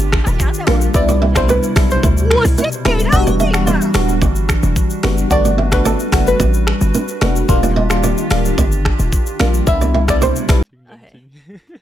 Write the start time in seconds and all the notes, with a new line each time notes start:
Already playing: G1 D#3 D4 F4 G4
0.12 finger snap, kick, cross-stick
0.27 D#1, shaker
0.40 kick, shaker
0.54 shaker
0.67 A#1 G3 A#3 D4 F4 A#4, finger snap, cross-stick, open hi-hat
0.81 shaker
0.94 C2 B2 C3 G3 B3 D4 E4 D5, kick, shaker
1.09 F#4 D5, shaker
1.22 G4 E5
1.35 G3 B3 D4 E4 C5, finger snap, kick, cross-stick, shaker
1.49 G4 B4 D5, shaker
1.63 shaker
1.76 B1 G3 B3 D4 E4, finger snap, kick, cross-stick, open hi-hat, shaker
1.91 C5, shaker
2.03 D2 E4 C5, kick, shaker
2.17 shaker
2.31 finger snap, cross-stick
2.45 C2, shaker
2.58 E4 B4, shaker
2.72 shaker
2.85 D1 G3 B3 D4 E4 B4, finger snap, cross-stick, open hi-hat
2.99 shaker
3.12 E1 E3 G3 B3 D4 F#4, kick, shaker
3.27 F#4 D5, shaker
3.40 G4 E5, shaker
3.54 G3 B3 D4 F#4, finger snap, cross-stick, shaker
3.67 F#4 D5, shaker
3.81 shaker
3.94 D1 G3 B3 D4 F#4, finger snap, cross-stick, open hi-hat, shaker
4.09 shaker
4.22 G1 F#4 D5, kick, shaker
4.36 shaker
4.49 finger snap, kick, cross-stick, shaker
4.63 E1, shaker
4.76 kick, shaker
4.90 shaker
5.03 F#1 G3 B3 D4 F#4 B4, finger snap, cross-stick, open hi-hat
5.18 shaker
5.30 G1 G3 A3 B3 D4 F#4 B4 D5, kick, shaker
5.45 F#4 D5, shaker
5.58 G4 E5
5.72 A3 B3 D4 F#4 B4, finger snap, kick, cross-stick, shaker
5.85 F#4 A4 D5, shaker
6.00 shaker
6.12 F#1 A3 B3 D4 F#4, finger snap, kick, cross-stick, open hi-hat, shaker
6.27 B4, shaker
6.40 A1 F#4 D5, kick, shaker
6.54 shaker
6.67 finger snap, cross-stick
6.81 G1, shaker
6.94 D4 B4, shaker
7.08 shaker
7.21 E1 A3 B3 D4 F#4 B4, finger snap, cross-stick, open hi-hat
7.36 shaker
7.48 D#1 D#3 G3 A#3 D4 F4 G4, kick, shaker
7.63 F4 D5, shaker
7.76 G4 D#5
7.90 G3 A#3 D4 F4, finger snap, cross-stick, shaker
8.04 F4 D5, shaker
8.18 shaker
8.30 D1 G3 A#3 D4 F4, finger snap, cross-stick, open hi-hat, shaker
8.45 shaker
8.58 G1 F4 D5, kick, shaker
8.72 shaker
8.85 finger snap, kick, cross-stick
8.99 D#1, shaker
9.13 kick, shaker
9.26 shaker
9.39 A#1 G3 A#3 D4 F4 A#4, finger snap, cross-stick, open hi-hat
9.54 shaker
9.67 C2 B2 C3 G3 B3 D4 E4 E5, kick, shaker
9.81 F#4 D5, shaker
9.94 G4 E5
10.08 G3 B3 D4 E4 D5, finger snap, kick, cross-stick, shaker
10.22 G4 C5 D5, shaker
10.36 shaker
10.48 B1 G3 B3 D4 E4, finger snap, kick, cross-stick, open hi-hat, shaker